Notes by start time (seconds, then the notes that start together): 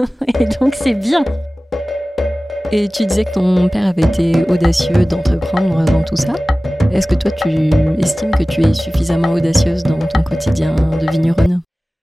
0.34 cowbell, djembe slap, djembe tone, djembe bass
0.66 cowbell
0.81 cowbell, djembe slap, djembe tone
1.12 cowbell
1.26 djembe slap, djembe tone, djembe bass
1.57 djembe slap
1.72 cowbell, djembe slap, djembe tone
1.88 cowbell, djembe slap
2.18 cowbell, djembe slap, djembe tone, djembe bass
2.50 cowbell
2.65 cowbell, djembe slap, djembe tone
2.96 cowbell
3.11 djembe slap, djembe tone, djembe bass
3.26 cowbell
3.41 djembe slap
3.56 cowbell, djembe slap, djembe tone
4.02 bombo low, cowbell, djembe slap, djembe bass, low conga
4.17 bombo rim, djembe tone, high conga
4.34 cowbell, high conga
4.49 cowbell, djembe slap
4.64 bombo rim, bombo low, djembe slap
4.79 bombo rim, cowbell, high conga, djembe tone
4.94 djembe slap, low conga, djembe bass
5.10 bombo rim, cowbell
5.25 bombo low, high conga
5.41 bombo rim, cowbell, djembe slap, djembe tone
5.57 bombo rim, cowbell
5.72 djembe slap, high conga
5.87 bombo low, cowbell, djembe slap, low conga, djembe bass
6.03 bombo rim, high conga
6.19 cowbell, high conga
6.34 cowbell, djembe slap
6.49 bombo rim, bombo low, djembe slap
6.64 bombo rim, cowbell, djembe tone, high conga
6.80 djembe slap, djembe bass, low conga
6.95 bombo rim, cowbell
7.10 bombo low, high conga
7.26 bombo rim, cowbell, djembe slap, djembe tone
7.41 bombo rim, cowbell
7.56 djembe slap, high conga
7.72 bombo low, cowbell, djembe slap, low conga, djembe bass
7.87 bombo rim, djembe tone, high conga
8.03 cowbell, high conga
8.17 cowbell, djembe slap
8.33 bombo rim, bombo low, djembe slap
8.48 bombo rim, cowbell, djembe tone, high conga
8.63 djembe slap, djembe bass, low conga
8.79 bombo rim, cowbell
8.94 bombo low, high conga
9.09 bombo rim, cowbell, djembe slap, djembe tone
9.24 bombo rim, cowbell
9.40 djembe slap, high conga
9.54 bombo low, cowbell, djembe slap, low conga, djembe bass
9.71 djembe tone
9.85 bombo rim, cowbell, djembe slap, high conga
10.01 cowbell, djembe slap
10.15 bombo rim, bombo low, high conga
10.31 cowbell, high conga, djembe tone
10.46 djembe slap, high conga, low conga, djembe bass
10.61 bombo rim, cowbell, high conga
10.77 bombo low, djembe slap, high conga
10.92 bombo rim, cowbell, djembe slap, djembe tone
11.08 bombo rim, cowbell, high conga
11.23 bombo rim, djembe slap, high conga
11.38 bombo low, cowbell, djembe slap, low conga, djembe bass